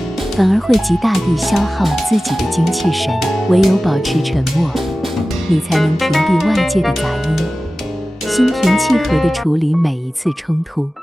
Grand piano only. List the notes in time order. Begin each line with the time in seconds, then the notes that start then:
Already playing: D#3 G#3 C#4 F#4
0.18 G#3 C#4 F#4 A4
0.63 E5
0.79 G#5
1.04 C#6
1.14 F#3 B3 E4 G#4
1.22 B5
1.47 A5
1.61 G#5
1.77 A5
1.91 G#5
2.04 F#5
2.29 G#5
2.38 F3 A#3 D#4 G4
2.45 A5
2.64 F#3 B3 E4 G#4 F#5
2.84 G#5
3.08 A5
3.21 C#4 F#4 G#4 A4 G#5
3.38 F#5
3.52 E5
3.63 F#3 B3 E4 G#4 D#5
3.91 A4
4.05 A#3 C#4 E4 G4
4.74 A#3 C#4 E4 G4
5.31 G3 C4 F4 A#4 D5
5.70 G3 C4 F4 A#4 D5
6.81 G3 C4 F4 A#4 D5
7.38 F3 A#3 D#4 G#4 C5
7.80 G#3 D4 G4 C5 D#5
8.21 F3 A#3 D#4 G#4 C5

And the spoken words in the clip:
反而会极大地消耗自己的精气神。唯有保持沉默，你才能屏蔽外界的杂音，心平气和地处理每一次冲突。